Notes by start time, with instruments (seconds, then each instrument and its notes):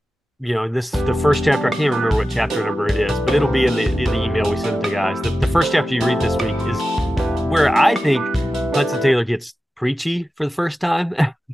0.93 fingered electric bass E1, tine electric piano E3 G3 B3 D4 G4, clean electric guitar D4 G4 B4, kick, closed hi-hat
1.14 muted clean electric guitar stroke
1.33 muted clean electric guitar stroke, closed hi-hat
1.52 clean electric guitar D4 G4 D5, closed hi-hat
1.72 muted clean electric guitar stroke, cross-stick, closed hi-hat
1.91 clean electric guitar D4 G4 B4, closed hi-hat
2.11 fingered electric bass B1, muted clean electric guitar stroke, kick, closed hi-hat
2.31 muted clean electric guitar stroke, closed hi-hat
2.50 clean electric guitar D4 G4 B4, tine electric piano E4 B4, closed hi-hat
2.89 tine electric piano A4 D5, muted clean electric guitar stroke, muted fingered electric bass stroke, kick, closed hi-hat
3.08 fingered electric bass B1, clean electric guitar D4 G4 B4, tine electric piano E4 B4, closed hi-hat
3.27 fingered electric bass C2, tine electric piano E3 A#3 C4 D4 G4, clean electric guitar E4 A#4 C5, cross-stick, closed hi-hat
3.49 fingered electric bass C2
3.67 muted clean electric guitar stroke, open hi-hat
3.86 fingered electric bass E1, muted clean electric guitar stroke, kick, closed hi-hat
4.05 fingered electric bass F1, tine electric piano F3 A3 C4 E4 G4, clean electric guitar E4 A4 C5, kick, closed hi-hat
4.26 muted clean electric guitar stroke
4.45 muted clean electric guitar stroke, closed hi-hat
4.63 clean electric guitar E4 A4 D5, cross-stick, closed hi-hat
4.84 muted clean electric guitar stroke, cross-stick, closed hi-hat
5.03 clean electric guitar E4 A4 C5
5.23 fingered electric bass F1, closed hi-hat
5.42 muted clean electric guitar stroke, kick, closed hi-hat
5.61 clean electric guitar E4 A4 C5, closed hi-hat
6.00 tine electric piano F3 A3 C4 E4 G4, muted clean electric guitar stroke, muted fingered electric bass stroke, closed hi-hat
6.09 tine electric piano A4
6.20 fingered electric bass E1, clean electric guitar E4 A4 C5, vibraphone F5, closed hi-hat
6.39 fingered electric bass G1, clean electric guitar E4 A4 C5, vibraphone A5, cross-stick, closed hi-hat
6.60 vibraphone C6, closed hi-hat
6.79 vibraphone A5, muted clean electric guitar stroke, open hi-hat
6.97 fingered electric bass D#1, vibraphone F5, muted clean electric guitar stroke, kick, closed hi-hat
7.17 fingered electric bass E1, tine electric piano G3 B3 D4 E4 G4, clean electric guitar D4 G4 B4, kick, closed hi-hat
7.37 muted clean electric guitar stroke, closed hi-hat
7.57 muted clean electric guitar stroke, closed hi-hat
7.75 clean electric guitar D4 G4 D5, cross-stick, closed hi-hat
7.96 cross-stick, closed hi-hat
8.15 clean electric guitar D4 G4 B4
8.34 fingered electric bass B1, tine electric piano E4 B4, kick, closed hi-hat
8.54 tine electric piano B4 E5, muted clean electric guitar stroke, closed hi-hat
8.72 clean electric guitar D4 G4 B4, tine electric piano A4 D5, cross-stick, closed hi-hat
8.93 tine electric piano E4 B4, closed hi-hat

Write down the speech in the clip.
you know this the first chapter i can't remember what chapter number it is but it'll be in the in the email we send to guys the, the first chapter you read this week is where i think hudson taylor gets preachy for the first time